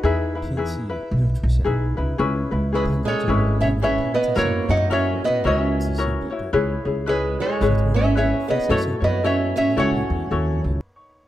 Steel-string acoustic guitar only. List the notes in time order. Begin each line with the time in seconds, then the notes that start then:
2.75 G#3
3.05 G#3
3.61 C#4
3.82 C#4
4.14 B3
4.36 A#3
4.69 D#4
4.91 C#4
5.24 B3
5.44 C4
5.55 C#4
7.07 G#3
7.40 G#3
7.94 C#4
8.17 C#4
8.49 B3
8.70 A3
9.04 B3
9.24 C#4
9.56 C#4
9.77 C#4